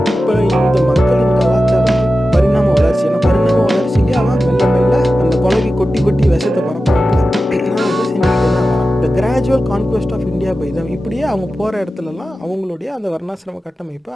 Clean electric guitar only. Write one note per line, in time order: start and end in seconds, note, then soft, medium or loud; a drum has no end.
0.06 muted clean electric guitar stroke soft
0.52 0.67 F#4 medium
0.52 0.67 A#4 medium
0.52 0.67 E5 medium
2.79 2.94 D4 medium
2.79 2.94 A4 medium
2.79 2.94 C#5 medium
3.70 muted clean electric guitar stroke soft
4.15 4.39 D4 medium
4.15 4.39 A4 medium
4.15 4.39 C#5 medium
6.43 6.66 D4 medium
6.43 6.66 A4 medium
6.43 6.66 C#5 medium
7.34 muted clean electric guitar stroke soft
7.79 8.02 D4 medium
7.79 8.02 A4 medium
7.79 8.03 C#5 medium
8.23 11.73 D4 medium
8.23 11.76 A4 medium
8.28 11.78 C#5 medium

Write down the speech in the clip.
இப்போ இந்த மக்களின் கலாச்சாரத்தின் பரிணாம வளர்ச்சி ஏன்னா பரிணாம வளர்ச்சியிலே அவன் மெல்ல மெல்ல அந்த குலவி கொட்டி கொட்டி விஷத்தை பரப்புறாப்புல. அவன் இதை செஞ்சுக்கிட்டே தான் வரான். The gradual conquest of India by them இப்படியே அவங்க போகிற இடத்துலலாம் அவங்களுடைய அந்த வர்ணாசிரம கட்டமைப்பை